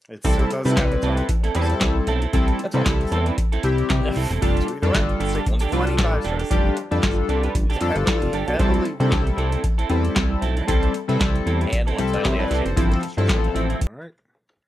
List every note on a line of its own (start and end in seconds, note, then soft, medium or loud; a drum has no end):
0.24 0.44 C2 loud
0.24 0.50 G3 medium
0.24 0.49 C4 medium
0.24 0.50 C4 medium
0.24 0.50 E4 medium
0.24 0.49 E4 medium
0.24 0.50 A4 medium
0.24 0.49 A4 medium
0.24 kick loud
0.24 closed hi-hat medium
0.39 closed hi-hat soft
0.51 muted clean electric guitar stroke soft
0.51 closed hi-hat medium
0.65 0.79 C3 loud
0.65 1.24 G3 medium
0.65 1.24 C4 medium
0.65 0.76 C4 soft
0.65 0.71 D#4 medium
0.65 0.76 E4 medium
0.65 0.77 A4 medium
0.65 1.24 B4 medium
0.65 closed hi-hat soft
0.71 1.27 E4 medium
0.77 0.96 C2 medium
0.77 muted clean electric guitar stroke soft
0.77 kick loud
0.77 snare loud
0.77 clap loud
0.77 closed hi-hat medium
0.91 muted clean electric guitar stroke soft
0.91 closed hi-hat soft
1.03 1.22 C2 medium
1.03 1.17 C4 medium
1.03 1.17 E4 medium
1.03 1.16 A4 medium
1.03 closed hi-hat medium
1.17 1.28 C4 medium
1.17 1.28 E4 medium
1.17 1.28 A4 medium
1.17 closed hi-hat medium
1.29 muted clean electric guitar stroke soft
1.29 kick loud
1.29 closed hi-hat medium
1.44 1.54 C4 medium
1.44 1.54 E4 medium
1.44 1.56 A4 medium
1.44 closed hi-hat soft
1.54 1.75 E2 medium
1.54 2.06 G3 medium
1.54 2.06 C4 medium
1.54 1.70 C4 medium
1.54 2.06 E4 medium
1.54 1.69 E4 medium
1.54 1.62 G#4 medium
1.54 1.69 B4 medium
1.54 closed hi-hat medium
1.62 2.10 A4 medium
1.70 muted clean electric guitar stroke soft
1.70 closed hi-hat soft
1.81 2.01 C2 medium
1.81 kick loud
1.81 snare loud
1.81 clap loud
1.81 closed hi-hat medium
1.96 muted clean electric guitar stroke soft
2.07 2.27 B1 medium
2.07 2.22 C4 medium
2.07 2.21 E4 medium
2.07 2.21 A4 medium
2.07 closed hi-hat medium
2.22 2.32 C4 medium
2.22 2.33 E4 medium
2.22 2.33 A4 medium
2.22 closed hi-hat soft
2.33 2.53 C2 loud
2.33 2.59 G3 medium
2.33 2.59 C4 medium
2.33 2.58 C4 medium
2.33 2.59 E4 medium
2.33 2.58 E4 medium
2.33 2.59 A4 medium
2.33 2.58 A4 medium
2.33 kick loud
2.33 closed hi-hat medium
2.48 closed hi-hat soft
2.59 muted clean electric guitar stroke soft
2.59 closed hi-hat medium
2.73 2.83 C3 medium
2.73 3.33 G3 medium
2.73 3.33 C4 medium
2.73 2.85 C4 soft
2.73 3.33 E4 medium
2.73 2.85 E4 medium
2.73 3.33 A4 medium
2.73 2.86 B4 medium
2.73 closed hi-hat soft
2.86 3.05 C2 medium
2.86 muted clean electric guitar stroke soft
2.86 kick loud
2.86 snare loud
2.86 clap loud
2.86 closed hi-hat medium
3.00 muted clean electric guitar stroke soft
3.00 closed hi-hat soft
3.12 3.31 E2 medium
3.12 3.26 C4 medium
3.12 3.26 E4 medium
3.12 3.26 A4 medium
3.12 closed hi-hat medium
3.26 3.37 C4 medium
3.26 3.37 E4 medium
3.26 3.38 B4 medium
3.26 closed hi-hat medium
3.38 muted clean electric guitar stroke soft
3.38 kick loud
3.38 closed hi-hat medium
3.52 3.63 C4 medium
3.52 3.63 E4 medium
3.52 3.64 A4 medium
3.52 closed hi-hat soft
3.63 3.83 C2 medium
3.63 4.15 G3 medium
3.63 4.15 C4 medium
3.63 4.15 E4 medium
3.63 4.15 G4 loud
3.63 muted clean electric guitar stroke soft
3.63 closed hi-hat medium
3.78 muted clean electric guitar stroke soft
3.78 closed hi-hat soft
3.90 4.01 C3 loud
3.90 muted clean electric guitar stroke soft
3.90 kick loud
3.90 snare loud
3.90 clap loud
3.90 closed hi-hat medium
4.05 muted clean electric guitar stroke soft
4.16 4.27 C2 medium
4.16 4.30 C4 medium
4.16 4.30 E4 medium
4.16 4.29 A4 medium
4.16 closed hi-hat medium
4.30 4.39 E1 medium
4.30 4.42 C4 soft
4.30 4.42 E4 medium
4.30 4.42 A4 medium
4.30 closed hi-hat soft
4.41 4.61 F1 loud
4.41 4.67 G3 medium
4.41 4.67 D4 medium
4.41 4.66 D4 medium
4.41 4.68 F4 medium
4.41 4.67 G4 medium
4.41 4.68 A4 medium
4.41 4.67 A4 medium
4.41 kick loud
4.41 closed hi-hat medium
4.57 closed hi-hat soft
4.68 muted clean electric guitar stroke soft
4.68 closed hi-hat medium
4.82 4.91 F2 medium
4.82 5.41 G3 medium
4.82 5.41 D4 medium
4.82 4.93 D4 soft
4.82 5.42 F4 medium
4.82 4.93 G4 medium
4.82 4.93 A4 medium
4.82 5.42 A4 medium
4.82 closed hi-hat soft
4.94 5.14 G1 medium
4.94 kick loud
4.94 snare loud
4.94 clap loud
4.94 closed hi-hat medium
5.08 muted clean electric guitar stroke soft
5.08 closed hi-hat soft
5.20 5.40 G1 medium
5.20 5.35 D4 medium
5.20 5.34 G4 medium
5.20 5.34 A4 medium
5.20 closed hi-hat medium
5.35 5.45 D4 medium
5.35 5.45 G4 medium
5.35 5.46 A4 medium
5.35 closed hi-hat medium
5.46 muted clean electric guitar stroke soft
5.46 kick loud
5.46 closed hi-hat medium
5.61 5.71 D4 medium
5.61 5.71 G4 medium
5.61 5.73 A4 medium
5.61 closed hi-hat soft
5.72 6.00 C2 medium
5.72 6.24 G3 medium
5.72 5.87 D4 medium
5.72 6.24 D4 medium
5.72 6.24 F4 medium
5.72 5.86 G4 medium
5.72 6.24 A4 medium
5.72 5.86 B4 medium
5.72 closed hi-hat medium
5.87 muted clean electric guitar stroke soft
5.87 closed hi-hat soft
5.98 6.18 A1 loud
5.98 muted clean electric guitar stroke soft
5.98 kick loud
5.98 snare loud
5.98 clap loud
5.98 closed hi-hat medium
6.13 muted clean electric guitar stroke soft
6.24 6.44 E1 medium
6.24 6.39 D4 medium
6.24 6.38 G4 medium
6.24 6.38 A4 medium
6.24 closed hi-hat medium
6.39 6.49 D4 soft
6.39 6.50 G4 medium
6.39 6.50 A4 medium
6.39 closed hi-hat soft
6.50 6.70 F1 loud
6.50 6.76 G3 medium
6.50 6.75 D4 medium
6.50 6.76 D4 medium
6.50 6.77 F4 medium
6.50 6.75 G4 medium
6.50 6.77 G4 loud
6.50 6.75 A4 medium
6.50 kick loud
6.50 closed hi-hat medium
6.77 muted clean electric guitar stroke soft
6.77 closed hi-hat medium
6.91 7.00 F2 loud
6.91 7.50 G3 medium
6.91 7.50 D4 medium
6.91 7.01 D4 soft
6.91 7.50 F4 medium
6.91 7.02 G4 soft
6.91 7.51 A4 medium
6.91 7.03 B4 medium
6.91 closed hi-hat soft
7.03 7.23 G1 medium
7.03 kick loud
7.03 snare loud
7.03 clap loud
7.03 closed hi-hat medium
7.17 muted clean electric guitar stroke soft
7.29 7.48 C2 medium
7.29 7.44 D4 medium
7.29 7.43 G4 medium
7.29 7.43 A4 medium
7.29 closed hi-hat medium
7.43 7.54 D4 medium
7.43 7.54 G4 medium
7.43 7.55 B4 medium
7.43 closed hi-hat medium
7.55 7.66 G1 medium
7.55 muted clean electric guitar stroke soft
7.55 kick loud
7.55 closed hi-hat medium
7.70 7.80 D4 medium
7.70 7.81 G4 medium
7.70 7.81 A4 medium
7.70 closed hi-hat soft
7.81 7.92 F2 medium
7.81 8.32 G3 medium
7.81 8.32 D4 medium
7.81 8.33 F4 medium
7.81 8.33 A4 loud
7.81 muted clean electric guitar stroke soft
7.81 closed hi-hat medium
7.96 8.04 G1 medium
7.96 muted clean electric guitar stroke soft
7.96 closed hi-hat soft
8.07 muted clean electric guitar stroke soft
8.07 kick loud
8.07 snare loud
8.07 clap medium
8.07 closed hi-hat medium
8.22 8.30 F1 medium
8.22 muted clean electric guitar stroke soft
8.22 closed hi-hat soft
8.33 8.44 G1 medium
8.33 8.48 D4 medium
8.33 8.47 G4 medium
8.33 8.46 A4 medium
8.33 closed hi-hat medium
8.48 8.56 B1 medium
8.48 8.59 D4 soft
8.48 8.60 G4 medium
8.48 8.59 A4 medium
8.48 closed hi-hat soft
8.59 8.79 C2 loud
8.59 8.85 G3 medium
8.59 8.85 C4 medium
8.59 8.84 C4 medium
8.59 8.85 E4 medium
8.59 8.84 E4 medium
8.59 8.85 A4 medium
8.59 8.84 A4 medium
8.59 kick loud
8.59 closed hi-hat medium
8.74 closed hi-hat soft
8.85 muted clean electric guitar stroke soft
8.85 closed hi-hat medium
9.00 9.13 C3 loud
9.00 9.59 G3 medium
9.00 9.59 C4 medium
9.00 9.10 C4 soft
9.00 9.06 D4 medium
9.00 9.11 E4 medium
9.00 9.11 A4 medium
9.00 9.59 A4 medium
9.00 closed hi-hat soft
9.07 9.62 E4 medium
9.12 9.31 C2 medium
9.12 muted clean electric guitar stroke soft
9.12 kick loud
9.12 snare loud
9.12 clap loud
9.12 closed hi-hat medium
9.26 muted clean electric guitar stroke soft
9.26 closed hi-hat soft
9.37 9.57 C2 medium
9.37 9.52 C4 medium
9.37 9.51 E4 medium
9.37 9.51 A4 medium
9.37 closed hi-hat medium
9.52 9.62 C4 soft
9.52 9.63 E4 medium
9.52 9.63 A4 medium
9.52 closed hi-hat medium
9.63 muted clean electric guitar stroke soft
9.63 kick medium
9.63 closed hi-hat medium
9.78 9.88 C4 medium
9.78 9.89 E4 medium
9.78 9.90 A4 medium
9.78 closed hi-hat soft
9.89 10.09 E2 medium
9.89 10.41 G3 medium
9.89 10.05 C4 medium
9.89 10.41 C4 medium
9.89 10.41 E4 medium
9.89 10.04 E4 medium
9.89 10.41 A4 medium
9.89 10.04 B4 medium
9.89 closed hi-hat medium
10.04 muted clean electric guitar stroke soft
10.04 closed hi-hat soft
10.16 10.36 C2 loud
10.16 kick loud
10.16 snare loud
10.16 clap medium
10.16 closed hi-hat medium
10.30 muted clean electric guitar stroke medium
10.41 10.62 B1 medium
10.41 10.56 C4 medium
10.41 10.56 E4 medium
10.41 10.55 A4 medium
10.41 closed hi-hat medium
10.56 10.66 C4 soft
10.56 10.67 E4 medium
10.56 10.67 A4 medium
10.56 closed hi-hat medium
10.67 10.88 C2 loud
10.67 10.93 G3 medium
10.67 10.93 C4 medium
10.67 10.92 C4 medium
10.67 10.94 E4 medium
10.67 10.92 E4 medium
10.67 10.94 A4 medium
10.67 10.93 A4 medium
10.67 kick loud
10.67 closed hi-hat medium
10.83 closed hi-hat soft
10.94 muted clean electric guitar stroke soft
10.94 closed hi-hat medium
11.08 11.17 C3 medium
11.08 11.67 G3 medium
11.08 11.67 C4 medium
11.08 11.19 C4 medium
11.08 11.67 E4 medium
11.08 11.19 E4 medium
11.08 11.68 A4 loud
11.08 11.21 B4 medium
11.08 closed hi-hat soft
11.20 11.40 C2 medium
11.20 muted clean electric guitar stroke soft
11.20 kick loud
11.20 snare loud
11.20 clap loud
11.20 closed hi-hat medium
11.35 muted clean electric guitar stroke soft
11.35 closed hi-hat soft
11.46 11.66 E2 loud
11.46 11.61 C4 medium
11.46 11.60 E4 medium
11.46 11.60 A4 medium
11.46 closed hi-hat medium
11.61 11.71 C4 medium
11.61 11.72 E4 medium
11.61 11.73 B4 medium
11.61 closed hi-hat medium
11.72 muted clean electric guitar stroke soft
11.72 kick medium
11.72 closed hi-hat medium
11.87 11.97 C4 medium
11.87 11.98 E4 medium
11.87 11.98 A4 medium
11.87 closed hi-hat soft
11.98 12.18 C2 medium
11.98 12.50 G3 medium
11.98 12.50 C4 medium
11.98 12.50 E4 medium
11.98 12.25 A4 medium
11.98 muted clean electric guitar stroke soft
11.98 closed hi-hat medium
12.13 muted clean electric guitar stroke soft
12.13 closed hi-hat soft
12.24 12.36 C3 loud
12.24 12.39 C5 medium
12.24 12.39 E5 medium
12.24 muted clean electric guitar stroke soft
12.24 kick loud
12.24 snare loud
12.24 clap loud
12.24 closed hi-hat medium
12.39 12.49 C4 medium
12.39 12.50 E4 medium
12.39 12.51 A4 medium
12.39 12.64 B4 medium
12.39 12.64 D5 medium
12.51 12.62 C2 medium
12.51 12.69 C4 medium
12.51 12.65 E4 medium
12.51 12.64 A4 medium
12.51 closed hi-hat medium
12.65 12.74 F#1 medium
12.65 12.76 A4 medium
12.65 12.90 C5 medium
12.65 muted clean electric guitar stroke soft
12.65 closed hi-hat soft
12.76 12.96 G1 loud
12.76 13.02 F3 medium
12.76 13.01 F3 medium
12.76 13.02 C4 medium
12.76 13.01 C4 medium
12.76 13.02 E4 medium
12.76 13.03 A4 medium
12.76 kick loud
12.76 closed hi-hat medium
12.92 closed hi-hat soft
13.03 muted clean electric guitar stroke soft
13.03 closed hi-hat medium
13.17 13.31 G2 loud
13.17 13.76 F3 medium
13.17 13.28 F3 soft
13.17 13.76 C4 medium
13.17 13.28 C4 soft
13.17 13.28 E4 medium
13.17 13.76 E4 medium
13.17 13.76 A4 loud
13.17 closed hi-hat soft
13.29 13.49 A1 loud
13.29 muted clean electric guitar stroke soft
13.29 kick loud
13.29 snare loud
13.29 clap medium
13.29 closed hi-hat medium
13.43 muted clean electric guitar stroke soft
13.43 closed hi-hat soft
13.54 13.75 A1 medium
13.54 13.69 F3 medium
13.54 13.69 C4 medium
13.54 13.68 E4 loud
13.54 closed hi-hat medium
13.69 13.79 F3 soft
13.69 13.80 C4 medium
13.69 13.80 E4 medium
13.69 closed hi-hat medium
13.81 muted clean electric guitar stroke soft
13.81 kick loud
13.81 closed hi-hat medium